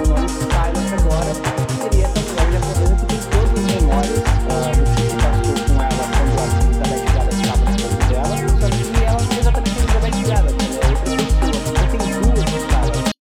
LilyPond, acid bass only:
\new Staff \with { instrumentName = "Acid bass" } { \clef bass \time 4/4 \key g \minor \tempo 4 = 128 r16 c'16 r16 c16 c16 r16 g8 ees16 ees16 ees16 r16 c16 c16 c16 r16 | g,16 r16 d16 r8 bes,16 d16 f,16 r8 d16 r16 g,16 g,,16 g16 g,16 | r16 g16 r16 g,16 g,16 r16 d8 bes,16 bes,16 bes,16 r16 g,16 g,16 g,16 r16 | g,16 r16 d16 r8 bes,16 d16 f,16 r8 d16 r16 g,16 g,,16 g16 g,16 |
r16 g16 r16 g,16 g,16 r16 d8 bes,16 bes,16 bes,16 r16 g,16 g,16 g,16 r16 | c16 r16 g16 c,16 r16 ees16 g16 bes,16 r8 g16 r16 c16 r16 c'16 c16 | r16 c'16 r16 c16 c16 r16 g8 ees16 ees16 ees16 r16 c16 c16 c16 r16 | }